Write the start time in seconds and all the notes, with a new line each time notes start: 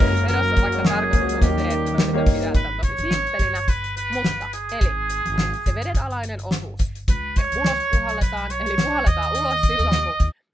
Already playing: C#3 A#4
0.00 F#1 F#3 A#3 C#4 F#4 A#4 C#5, kick, open hi-hat
0.17 closed hi-hat
0.28 F#3 C#4 F#4 A#4, closed hi-hat
0.56 C#4 F#4 A#4, kick, closed hi-hat
0.72 G#3 C#4 F#4 C#5, closed hi-hat
0.78 A#3
0.85 F#3 C#4 F#4 G#4 A#4, snare
1.12 C#2 A#3 C#4 F#4 A#4 C#5, kick, closed hi-hat
1.29 closed hi-hat
1.41 D#2 D#3 G3 A#3 C#4 D#4 F#4 G4 A#4 C#5, kick, closed hi-hat
1.49 G4
1.58 snare, closed hi-hat
1.69 C#4 D#4 A#4, closed hi-hat
1.86 closed hi-hat
1.98 D#3 G3 C#4 D#4 A#4, snare
2.13 A#3 D#4 G4 C#5
2.25 G1 C#4 D#4 A#4, kick, open hi-hat
2.42 closed hi-hat
2.54 G#1 B4, kick, closed hi-hat
2.83 C#5, kick, closed hi-hat
2.98 G#1, closed hi-hat
3.11 snare
3.27 closed hi-hat
3.39 G1, kick, closed hi-hat
3.55 closed hi-hat
3.68 B4, kick, closed hi-hat
3.84 closed hi-hat
3.97 B4, closed hi-hat
4.13 closed hi-hat
4.24 snare
4.41 closed hi-hat
4.53 G#4, closed hi-hat
4.69 closed hi-hat
4.81 G#1, kick, closed hi-hat
5.09 closed hi-hat
5.25 G#1, closed hi-hat
5.38 snare
5.53 closed hi-hat
5.66 G1, kick, closed hi-hat
5.82 closed hi-hat
5.95 kick, closed hi-hat
6.10 closed hi-hat
6.23 closed hi-hat
6.39 closed hi-hat
6.51 snare
6.79 kick, closed hi-hat
6.95 closed hi-hat
7.08 C#2 B4, kick, closed hi-hat
7.36 C#5, kick, closed hi-hat
7.52 C#2, closed hi-hat
7.64 snare
7.80 closed hi-hat
7.93 B1, kick, closed hi-hat
8.09 closed hi-hat
8.21 B4, kick, closed hi-hat
8.37 closed hi-hat
8.50 C#5, closed hi-hat
8.66 closed hi-hat
8.78 snare
9.06 D#2 D#5, kick, closed hi-hat
9.22 closed hi-hat
9.35 closed hi-hat
9.50 closed hi-hat
9.63 kick, closed hi-hat
9.79 D#2, closed hi-hat
9.92 snare
10.20 D#2, kick, closed hi-hat